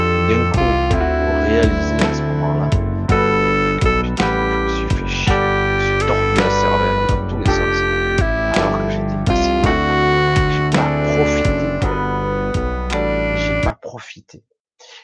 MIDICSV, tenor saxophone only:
0, 0, Header, 1, 2, 480
1, 0, Start_track
1, 0, Key_signature, 1, "major"
1, 0, Tempo, 727273
1, 600, Time_signature, 6, 3, 24, 8
1, 9044, End_track
2, 0, Start_track
2, 0, Title_t, "Tenor saxophone"
2, 0, Program_c, 0, 66
2, 0, Note_on_c, 0, 69, 117
2, 342, Note_off_c, 0, 69, 0
2, 380, Note_on_c, 0, 65, 93
2, 624, Note_on_c, 0, 64, 83
2, 634, Note_off_c, 0, 65, 0
2, 1812, Note_off_c, 0, 64, 0
2, 2057, Note_on_c, 0, 69, 108
2, 2502, Note_off_c, 0, 69, 0
2, 2544, Note_on_c, 0, 69, 93
2, 2647, Note_off_c, 0, 69, 0
2, 2782, Note_on_c, 0, 67, 80
2, 3225, Note_off_c, 0, 67, 0
2, 3500, Note_on_c, 0, 67, 96
2, 3973, Note_on_c, 0, 69, 97
2, 3983, Note_off_c, 0, 67, 0
2, 4219, Note_on_c, 0, 71, 106
2, 4229, Note_off_c, 0, 69, 0
2, 4749, Note_off_c, 0, 71, 0
2, 4937, Note_on_c, 0, 67, 95
2, 5421, Note_on_c, 0, 64, 86
2, 5431, Note_off_c, 0, 67, 0
2, 5890, Note_off_c, 0, 64, 0
2, 6136, Note_on_c, 0, 65, 96
2, 6351, Note_off_c, 0, 65, 0
2, 6377, Note_on_c, 0, 66, 110
2, 7062, Note_off_c, 0, 66, 0
2, 7093, Note_on_c, 0, 62, 91
2, 7817, Note_on_c, 0, 59, 72
2, 7827, Note_off_c, 0, 62, 0
2, 8288, Note_off_c, 0, 59, 0
2, 8293, Note_on_c, 0, 59, 72
2, 8510, Note_off_c, 0, 59, 0
2, 8537, Note_on_c, 0, 62, 83
2, 9016, Note_on_c, 0, 64, 88
2, 9026, Note_off_c, 0, 62, 0
2, 9044, Note_off_c, 0, 64, 0
2, 9044, End_track
0, 0, End_of_file